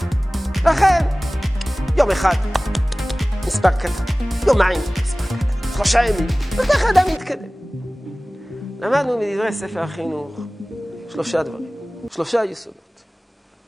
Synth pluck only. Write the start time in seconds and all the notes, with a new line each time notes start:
0.01 F3
0.12 C3
0.34 G3
0.56 F3
0.67 C3
0.89 C3
1.00 D3
1.22 G3
1.44 C3
1.55 G3
1.77 C3
1.88 D#3
2.10 D#4
2.33 G#3
2.44 G#3
2.66 G#3
2.77 D#3
2.99 C4
3.21 G#4
3.32 G#3
3.54 G#3
3.65 A#3
3.87 F4
4.09 D4
4.20 A#3
4.42 A#3
4.53 C4
4.75 F4
4.97 A#3
5.08 F4
5.30 A#3
5.41 C3
5.63 C4
5.85 F3
5.96 F3
6.18 F3
6.29 C3
6.51 G#3
6.73 F4
6.84 F3
7.07 F3
7.18 C3
7.40 G3
7.62 F3
7.73 C3
7.95 C3
8.06 D3
8.28 G3
8.50 C3
8.61 G3
8.83 C3
8.94 D#3
9.16 D#4
9.38 G#3
9.49 G#3
9.71 G#3
9.82 D#3
10.04 C4
10.26 G#4
10.37 G#3
10.59 G#3
10.70 A#3
10.93 F4
11.15 D4
11.26 A#3
11.48 A#3
11.59 C4
11.81 F4
12.03 A#3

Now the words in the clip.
לכן, יום אחד, מספר קטן, יומיים, מספר קטן, שלושה ימים, וככה אדם מתקדם. למדנו מדברי ספר החינוך שלושה דברים, שלושה יסודות.